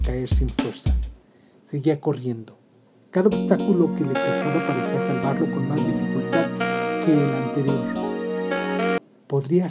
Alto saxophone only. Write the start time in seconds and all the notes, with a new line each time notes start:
4.15 C#4
4.42 A#3
4.86 G#3
4.96 A#3
6.33 C#4
6.61 A#3
7.05 G#3
7.15 A#3
8.51 C#4
8.79 A#3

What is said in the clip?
caer sin fuerzas. Seguía corriendo. Cada obstáculo que le cruzaba parecía salvarlo con más dificultad que el anterior. Podría